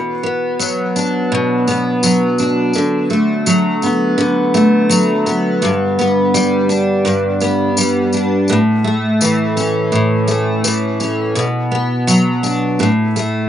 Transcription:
Already playing: steel-string acoustic guitar B2
0.23 steel-string acoustic guitar B3
0.59 steel-string acoustic guitar F#3, tambourine
0.96 steel-string acoustic guitar D4, tambourine
1.32 steel-string acoustic guitar B2
1.67 steel-string acoustic guitar B3, tambourine
2.03 steel-string acoustic guitar F#3, tambourine
2.38 steel-string acoustic guitar D4, tambourine
2.73 steel-string acoustic guitar D3, tambourine
3.10 steel-string acoustic guitar A3, tambourine
3.46 steel-string acoustic guitar F#3, tambourine
3.82 steel-string acoustic guitar B3, tambourine
4.18 steel-string acoustic guitar D3, tambourine
4.54 steel-string acoustic guitar A3, tambourine
4.89 steel-string acoustic guitar F#3, tambourine
5.26 steel-string acoustic guitar B3, tambourine
5.62 steel-string acoustic guitar G2, tambourine
5.99 steel-string acoustic guitar B3, tambourine
6.34 steel-string acoustic guitar G3, tambourine
6.69 steel-string acoustic guitar D4, tambourine
7.05 steel-string acoustic guitar G2, tambourine
7.40 steel-string acoustic guitar B3, tambourine
7.77 steel-string acoustic guitar G3, tambourine
8.13 steel-string acoustic guitar D4, tambourine
8.48 steel-string acoustic guitar A2, tambourine
8.84 steel-string acoustic guitar A3
9.21 steel-string acoustic guitar E3, tambourine
9.57 steel-string acoustic guitar C#4, tambourine
9.92 steel-string acoustic guitar A2, tambourine
10.28 steel-string acoustic guitar A3, tambourine
10.64 steel-string acoustic guitar E3, tambourine
11.00 steel-string acoustic guitar C#4, tambourine
11.35 steel-string acoustic guitar B2, tambourine
11.71 steel-string acoustic guitar B3
12.07 steel-string acoustic guitar F#3, tambourine
12.43 steel-string acoustic guitar D4, tambourine
12.79 steel-string acoustic guitar A2, tambourine
13.16 steel-string acoustic guitar A3, tambourine

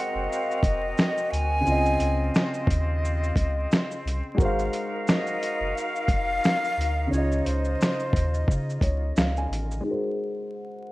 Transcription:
Already playing: upright piano G#3 F#4 A#4 C5 D#5, flute section C4 F#4 A#4 D#5, flute F#5
0.15 sub bass F#1
0.30 flute F5, shaker
0.51 shaker
0.63 sub bass F1, flute D#5, kick, closed hi-hat, shaker
0.98 finger snap, snare, shaker
1.17 shaker
1.31 sub bass D2, flute G#5, closed hi-hat, shaker
1.61 upright piano C#3
1.65 sub bass C#2, upright piano C4 F4, flute section C4 F4 D#5, shaker
1.72 upright piano D#5
1.86 shaker
2.00 sub bass C#2, closed hi-hat, shaker
2.35 finger snap, snare, shaker
2.54 shaker
2.67 sub bass D#2, kick, closed hi-hat, shaker
3.05 shaker
3.24 shaker
3.36 sub bass C#2, kick, closed hi-hat, shaker
3.72 finger snap, snare, shaker
3.91 shaker
4.05 sub bass C2, closed hi-hat, shaker
4.35 sub bass G#1, upright piano G#3 F#4, kick
4.40 flute section D#4 F#4 A#4 F5, upright piano A#4 C5, shaker
4.45 upright piano F5
4.59 shaker
4.73 closed hi-hat, shaker
5.08 flute D#5, finger snap, snare, shaker
5.27 shaker
5.43 closed hi-hat, shaker
5.60 sub bass F#1
5.76 flute F5, shaker
5.96 shaker
6.08 sub bass F1, kick, closed hi-hat, shaker
6.44 finger snap, snare, shaker
6.65 shaker
6.77 sub bass D2, closed hi-hat, shaker
7.07 upright piano C#3 C#4
7.11 sub bass C#2, flute section F4 D#5, upright piano F4, flute C#5, shaker
7.18 upright piano D#5
7.32 shaker
7.45 sub bass C#2, flute C5, closed hi-hat, shaker
7.65 shaker
7.81 finger snap, snare, shaker
8.00 shaker
8.13 sub bass D#2, kick, closed hi-hat, shaker
8.34 shaker
8.48 sub bass C#3, kick, shaker
8.70 shaker
8.81 sub bass C#2, upright piano C#5, kick, closed hi-hat, shaker
9.16 sub bass C#2, upright piano F5, finger snap, snare, shaker
9.37 upright piano G#5, shaker
9.50 sub bass A1, closed hi-hat, shaker
9.71 shaker
9.81 upright piano G#3 D#4
9.85 upright piano F#4 G#4
9.90 upright piano A#4 C5
10.53 flute F#5

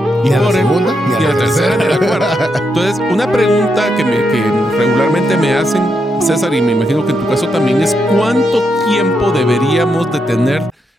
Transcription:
Already playing: analog synth pad A#2
0.04 analog synth pad F#3 C#4 G#4, analog synth lead A#4
0.31 analog synth lead G#4
0.70 analog synth lead F#4
0.85 analog synth lead C#5
1.25 analog synth lead G#4
1.65 analog synth lead A#4
1.92 analog synth lead F#4
2.18 analog synth pad B2 G#3 D#4 G#4, analog synth lead B4
2.99 analog synth lead A#4
3.26 analog synth lead G#4
3.79 analog synth lead B4
4.06 analog synth lead A#4
4.32 analog synth pad C#3 E4, analog synth lead G#4
4.73 analog synth lead A#4
5.13 analog synth lead A#4
5.40 analog synth lead G#4
6.20 analog synth lead E4
6.47 analog synth pad A#2 G3 D#4 G4, analog synth lead A#4
7.27 analog synth lead G#4
7.54 analog synth lead G4
7.81 analog synth lead G#4
8.08 analog synth lead A#4
8.35 analog synth lead A#4
8.61 analog synth pad A#2 G#3 C#4 F#4
9.15 analog synth lead G#4
9.69 analog synth pad F#3 D#4, analog synth lead F#4

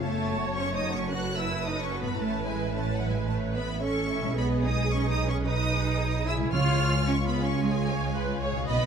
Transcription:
Already playing: harp F#2 A3 C#4 F#4
0.00 double bass section F#1, cello section A3, violin section A4 C#5 A5, viola section C#5
0.28 violin section F#4 A4
0.56 cello section C#4, violin section A4 C#5 C#6
0.74 cello section D#4, violin section D#6
0.84 violin section F#4 A4
0.92 cello section C#4, violin section C#6
1.10 cello section F#4, violin section A4 C#5 F#6, viola section B4
1.37 cello section E4, violin section F#4 A4 E6
1.63 cello section D#4, violin section A4 C#5 D#6
1.82 cello section C#4, violin section C#6
1.92 violin section F#4 A4
2.01 harp A2, cello section B3, violin section B5
2.05 harp A3
2.10 harp C#4
2.14 harp E4
2.19 double bass section A1, cello section A3, violin section C#4 C#5 A5
2.46 cello section G#3, violin section E4 E5 G#5
2.73 cello section A3, violin section C#4 C#5 A5
2.93 cello section F#3, violin section F#5
3.00 violin section E4 E5
3.10 cello section G#3, violin section G#5
3.27 cello section A3, violin section C#4 C#5 A5
3.55 cello section B3, violin section E4 E5 B5
3.81 violin section C#4 C#5 C#6, cello section C#4, viola section A4
4.08 violin section E4 E5
4.18 harp B2
4.23 harp G#3
4.27 harp D#4
4.32 harp G#4
4.36 double bass section B1, cello section B3, viola section G#4, violin section B4 D#5 B5
4.63 cello section D#4, violin section G#4 B4 D#6
4.91 cello section C#4, violin section B4 D#5 C#6
5.09 cello section D#4, violin section D#6
5.19 violin section G#4 B4
5.27 cello section C#4, violin section C#6
5.45 cello section D#4, viola section B4, violin section B4 D#5 D#6
5.72 violin section G#4 B4
5.98 viola section G#4, violin section B4 D#5
6.26 cello section E4, violin section G#4 B4 E6, viola section G#4
6.35 harp C#3
6.39 harp G#3
6.44 harp C#4
6.48 harp G#4
6.53 double bass section C#2, timpani C#3, violin section F4 C#5 F6, cello section F4, viola section C#5
6.81 violin section G#4 F5
7.07 cello section C#4, viola section F4, violin section F4 C#5 C#6
7.25 cello section B3, violin section B5
7.34 violin section G#4 F5
7.43 cello section C#4, violin section C#6
7.61 cello section G#3, violin section F4 C#5 G#5, viola section G#4
7.88 violin section G#4 F5, viola section C#5
8.14 violin section F4 C#5, viola section B4
8.41 violin section G#4 F5, viola section C#5
8.51 harp B2
8.56 harp D#4
8.61 harp F#4
8.65 harp B4, violin section B4 D#5, viola section D#5
8.69 double bass section B1, cello section B3, violin section B5

